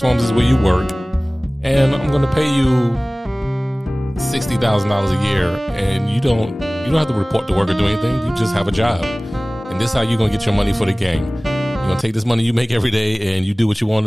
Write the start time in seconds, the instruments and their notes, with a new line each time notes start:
Already playing: tenor saxophone C#4
0.09 upright bass D#2
0.21 grand piano D#3 F#3 A#3 C#4 F4, tenor saxophone F#3
0.40 upright bass C#2
0.83 upright bass F2
1.13 upright bass D#2
1.43 upright bass C#2
1.74 upright bass C2, grand piano D3 G3 A#3 C4 F4, tenor saxophone D4
2.04 upright bass C2, tenor saxophone C4
2.64 upright bass C3, tenor saxophone C4
2.89 tenor saxophone C4
2.95 upright bass A#1, tenor saxophone A#3
3.12 muted upright bass stroke
3.25 upright bass A#1, tenor saxophone G3
3.42 upright bass C3
3.86 upright bass C2, grand piano D3 G3 A#3 C4 G4
4.16 upright bass C2, grand piano D3 G3 A#3 C4 F4, tenor saxophone A#3
4.41 tenor saxophone D4
4.46 upright bass C2, tenor saxophone C4
5.07 upright bass C3
5.38 upright bass A#1, tenor saxophone D4
5.55 muted upright bass stroke
5.68 upright bass A#1, tenor saxophone A#3
5.85 upright bass C3
6.28 upright bass F2, grand piano D#3 G3 A#3 C4 F4
6.59 upright bass F2, tenor saxophone D4
6.90 upright bass F2, tenor saxophone C4
7.50 upright bass F3, tenor saxophone C4
7.67 tenor saxophone D#4
7.80 upright bass D#2
7.97 muted upright bass stroke
8.11 upright bass D#2
8.28 upright bass F3, tenor saxophone F4
8.71 upright bass F2, grand piano D#3 G3 A#3 C4 D4
9.02 upright bass A#1, grand piano D#3 G#3 A#3 C4 F4, tenor saxophone D4
9.32 upright bass A#1, tenor saxophone C4
9.65 tenor saxophone C4
9.93 upright bass A#2
10.23 upright bass G#1, tenor saxophone A#3
10.40 muted upright bass stroke
10.54 upright bass G#1
10.71 upright bass A#2
11.14 upright bass A#1, grand piano D#3 G#3 A#3 C4 D4
11.44 upright bass C2, grand piano D3 G3 A#3 C4 F4, tenor saxophone D4
11.75 upright bass C2, tenor saxophone C4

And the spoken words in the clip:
forms. This is where you work. And I'm going to pay you sixty thousand dollars a year, and you don't you don't have to report to work or do anything. You just have a job, and this is how you're gonna get your money for the gang. You're gonna take this money you make every day, and you do what you want